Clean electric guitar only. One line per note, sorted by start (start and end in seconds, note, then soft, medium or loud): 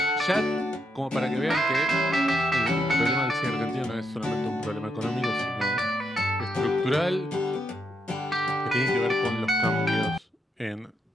0.00 0.18 A4 medium
0.00 0.19 F#5 loud
0.20 0.58 D5 loud
1.50 1.72 E4 medium
1.50 1.74 C5 loud
1.74 1.87 E4 medium
1.74 1.88 C5 medium
1.89 2.11 E4 medium
1.89 2.12 C5 medium
2.12 2.27 G4 medium
2.12 2.27 E5 medium
2.28 2.50 G4 medium
2.28 2.51 E5 medium
2.52 2.66 G4 medium
2.52 2.67 E5 medium
2.66 2.89 A4 medium
2.66 2.89 F#5 medium
2.90 3.05 A4 medium
2.90 3.05 F#5 medium
3.06 3.28 A4 medium
3.06 3.29 F#5 medium
3.30 3.67 D5 medium
5.24 5.61 D5 medium
5.61 5.77 B4 medium
5.78 6.00 D5 medium
6.00 6.15 B4 medium
6.16 6.40 A4 medium
6.40 7.15 G4 loud
8.32 8.70 G4 loud
8.71 9.09 B4 medium
9.10 9.48 D5 medium
9.48 9.86 F#5 medium
9.87 10.18 G5 loud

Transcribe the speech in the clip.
ya como para que vean que el problema del cine argentino no es solamente un problema económico, sino estructural, que tiene que ver con los cambios en